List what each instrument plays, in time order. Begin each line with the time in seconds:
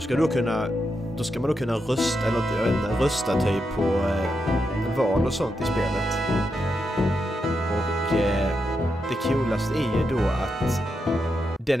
Already playing: hollow-body jazz guitar D4
0.12 double bass A1, nylon-string guitar E3 B3 C#4 E4, hollow-body jazz guitar C#4
1.75 bandoneon B4
1.97 double bass A1, nylon-string guitar E3 B3 C4 E4, bandoneon B4 C5 E5
2.65 double bass E1, nylon-string guitar B2 F#3 B3 D#4 F#4
2.88 double bass B1, bandoneon D#4 F#4 B4
3.33 double bass F#1, nylon-string guitar B2 F#3 B3 D#4 F#4
3.78 double bass E2, nylon-string guitar B2 E3 G3 B3 E4, bandoneon E4 G4 B4
4.25 hollow-body jazz guitar A4
4.47 double bass B1, nylon-string guitar E3 B3 C4 E4, hollow-body jazz guitar G4
4.69 double bass A1, hollow-body jazz guitar E4
5.15 double bass E1, nylon-string guitar E3 B3 C4 E4
5.41 bandoneon C5
5.60 double bass G#1, nylon-string guitar G#3 B3 E4, bandoneon B4 E5 G#5
6.28 double bass G#1, nylon-string guitar B2 F#3 A3 D#4 F#4
6.52 double bass F#1, bandoneon A4 B4 D#5
6.97 double bass F#1, nylon-string guitar B2 F#3 A3 D#4 F#4
7.42 double bass E2, nylon-string guitar B2 E3 G#3 B3 E4, bandoneon G#4 B4 E5
7.88 hollow-body jazz guitar G#4
8.10 double bass B1, nylon-string guitar B2 E3 G#3 B3 E4, hollow-body jazz guitar C5
8.34 hollow-body jazz guitar B4
8.46 hollow-body jazz guitar G#4
8.79 double bass E2, nylon-string guitar B2 E3 G#3 B3 E4
9.03 bandoneon E4 C5
9.24 double bass A1, nylon-string guitar E3 B3 C4 E4
9.92 double bass E1, nylon-string guitar B2 D#3 A3 B3 F#4
10.16 double bass B1, bandoneon A4 D#5 F#5
10.61 double bass F#1, nylon-string guitar B2 D#3 A3 B3 F#4
10.85 bandoneon G#4 B4 D5
11.06 double bass E2, nylon-string guitar B2 D3 G#3 B3 E4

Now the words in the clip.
ska då kunna... Då ska man då kunna rösta, eller jag vet inte, rösta typ på eh, val och sånt i spelet. Och eh, det coolaste är ju då att den